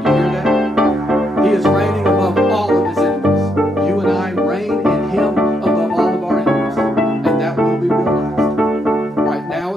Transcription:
0.05 D2 D3 A3 D4 G4 C5
0.45 A3 D4 G4 C5
0.77 A3 D4 G4 D5
0.85 D2 D3
1.09 A3 D4 F#4 C5
1.36 A3 D4 F#4 D5
1.64 G1 G2 A#3 D4 G4 D5
2.04 A#3 D4 G4 D5
2.36 A#3 D4 G4 C5
2.68 A#3 D4 G4 A#4 A#5
2.85 A5
2.96 A#3 D4 G4 D5
3.08 G5
3.23 G1 G2 A#3 D4 G4 D5
3.56 A#3 D4 G4 A4
3.75 A#3 D4 G4 D5
4.03 A#3 D4 G4 A#4
4.36 A#3 D4 G4 D5
4.68 A#3 D4 G4 A#4
4.85 D2 D3 A3 D4 F#4 D5
5.17 A3 D4 F#4 D5
5.36 A3 D4 F#4 D5
5.65 A3 D4 F#4 D5
5.90 A5
5.97 A3 D4 F#4 A4
6.06 F#5
6.30 A3 D4 F#4 D5
6.46 C#2 C#3 A3 E4 G4 C#5
6.77 A3 E4 G4 C#5
6.97 A3 E4 G4 E5
7.25 A3 E4 G4 B4
7.57 A3 E4 G4 A4
7.90 A3 E4 G4 A4
8.06 D2 D3 A3 D4 F#4 D5
8.38 A3 D4 F#4 D5
8.58 A3 D4 F#4 A4
8.85 A3 D4 F#4 A4
9.17 A3 D4 F#4 D5
9.26 F#5 A5
9.49 D5 F#5

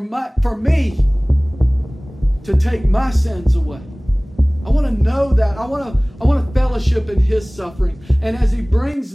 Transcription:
0.36 G1
0.67 D2
0.98 G1
1.29 D2
1.60 C2
2.22 G1
2.53 D2
2.84 G1
3.15 D2
3.46 C2
4.08 G1
4.38 D2
4.69 G1
5.00 D2
5.31 C2
5.93 G1
6.24 D2
6.55 G1
6.86 D2
7.17 C2
7.79 G1
8.10 D2
8.41 G1
8.72 D2

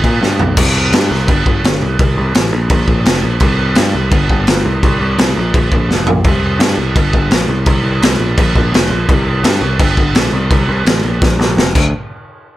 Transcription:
0.04 A#2, kick, crash
0.22 G2, snare
0.39 B1, floor tom
0.57 C2, kick, crash
0.93 G2, snare, crash
1.11 C2
1.28 G1, kick, crash
1.46 G1, kick
1.64 G1, snare, crash
1.82 C2
1.99 C2, kick, crash
2.17 C2
2.35 A1, snare, crash
2.52 A#1
2.70 A#1, kick, crash
2.88 A#1, kick
3.05 F1, snare, crash
3.24 A#1
3.40 C2, kick, crash
3.75 G2, snare, crash
3.94 C2
4.11 G1, kick, crash
4.29 G1, kick
4.47 G1, snare, crash
4.65 C2
4.83 C2, kick, crash
5.01 C2
5.18 C2, snare, crash
5.36 A#1
5.54 A#1, kick, crash
5.72 A#1, kick
5.89 F1, snare
6.06 A#1, floor tom
6.24 C2, kick, crash
6.59 G2, snare, crash
6.77 C2
6.96 G1, kick, crash
7.13 G1, kick
7.31 A#1, snare, crash
7.48 C2
7.66 C2, kick, crash
7.83 C2
8.02 C2, snare, crash
8.19 A#1
8.38 A#1, kick, crash
8.55 A#1, kick
8.72 F1, snare, crash
8.90 A#1
9.09 C2, kick, crash
9.44 G2, snare, crash
9.61 C2
9.79 G1, kick, crash
9.97 G1, kick
10.15 A#1, snare, crash
10.32 C2
10.51 C2, kick, crash
10.68 C2
10.85 A1, snare, crash
11.04 A#1
11.22 A#1, kick, snare
11.39 A#1, snare
11.57 F1, snare
11.75 D2, kick, crash

